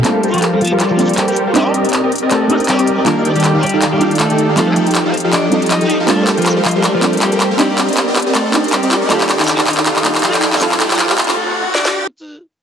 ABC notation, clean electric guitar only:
X:1
M:4/4
L:1/16
Q:"Swing 16ths" 1/4=159
K:Gm
V:1 name="Clean electric guitar"
[A,A]2 z [F,F]2 z [F,F]2 z [F,F]2 z [G,G]3 z | [G,G]3 z4 z [A,A]3 z [G,G]3 z | [B,B]2 z [G,G]2 z [G,G]2 z [G,G]2 z [A,A]3 z | [A,A]3 z4 z [Dd]3 z [Ee]3 z |
[A,A]2 z [F,F]2 z [F,F]2 z [F,F]2 z [G,G]3 z | [G,G]3 z4 z [A,A]3 z [G,G]3 z | [G,G]2 z [E,E]2 z [E,E]2 z [E,E]2 z [F,F]3 z | [F,F]3 z4 z [A,A]3 z [Dd]3 z |]